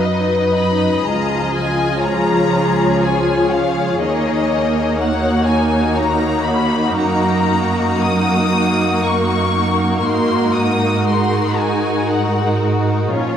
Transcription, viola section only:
Already playing: F#3 D#4
1.06 F3 F4
4.02 A#3 D#4
10.05 D#4
11.07 G#3
13.11 F3 C#4

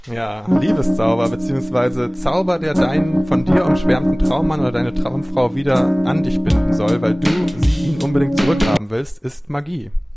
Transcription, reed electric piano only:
0.47 F#3
0.51 C#4
0.56 D#4
2.74 F#3 C#4
2.78 D#4
3.47 F#3
3.52 C#4
3.56 D#4
5.74 F#3 C#4
5.79 D#4
6.47 F3
6.52 C#4
6.56 D#4

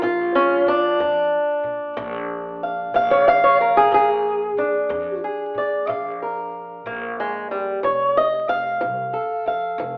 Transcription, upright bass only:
0.02 A#1
0.67 A#1
0.99 F2
1.64 A#2
1.97 A#1
2.95 A#1
3.91 A#1
4.57 A#1
4.89 F2
5.55 A#2
5.87 A#1
6.86 A#1
7.83 F1
8.48 F1
8.81 C2
9.46 F2
9.78 F1

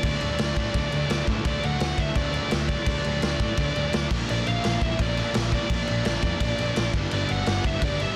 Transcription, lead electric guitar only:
Already playing: D5
1.47 D5
1.64 F#5
1.99 E5
2.16 D5
2.68 D5
4.30 D5
4.48 F5
4.83 E5
5.02 D5
5.54 D5
7.14 D5
7.31 F#5
7.66 E5
7.84 D5
8.01 E5

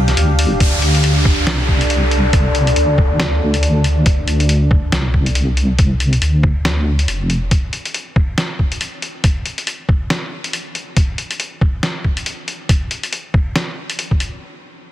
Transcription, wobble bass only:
Already playing: C2
0.17 D2
0.60 D2
1.46 C2
2.76 D2
4.06 D2
4.92 C2
6.22 D2
7.08 F1

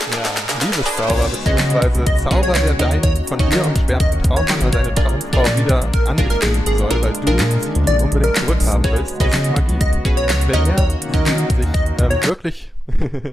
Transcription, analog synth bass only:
0.01 D2
0.13 A#1
0.49 A#1
0.73 A#1
0.86 B1
1.10 C#2
1.46 C#2
1.58 C#3
1.95 C#2
2.07 C#2
2.31 B1
2.55 C#2
2.79 D#2
3.03 D#2
3.39 D#2
3.52 D#3
3.88 D#2
4.00 D#2
4.24 D#2
4.61 G#1
4.73 F#1
4.85 G#1
4.97 A#1
5.33 A#1
5.45 A#2
5.82 A#1
5.94 A#1
6.18 G#1
6.42 A#1
6.66 G#1
6.91 A#1
7.27 A#1
7.39 A#2
7.75 D2
7.88 A#1
8.12 A#1
8.48 A#1
8.60 A#1
8.72 B1
8.84 C#2
9.20 C#2
9.33 C#3
9.69 C#2
9.81 C#2
10.05 B1
10.29 C#2
10.53 D#2
10.78 D#2
11.14 D#2
11.26 D#3
11.62 D#2
11.74 D#2
11.99 D#2

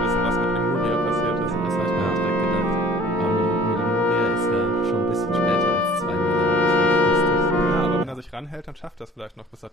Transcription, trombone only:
Already playing: F3
0.75 F3
1.51 F3
3.01 F3
3.77 F3
5.27 F3
6.01 F3
7.51 F3

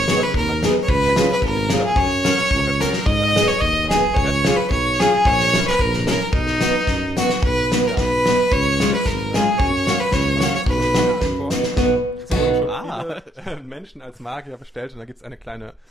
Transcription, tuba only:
Already playing: G#1
0.34 D#2
0.88 C#2
1.42 G#1
1.96 F#2
2.51 C#2
3.06 G#2
3.62 D#2
4.17 C#2
4.71 B1
5.26 A#1
5.79 A#1
6.33 B1
6.87 F#2
7.43 B1
7.97 B1
8.52 C#2
9.06 G#1
9.59 F#2
10.12 C#2
10.66 B1
11.22 F#2
11.78 B1
12.32 B1

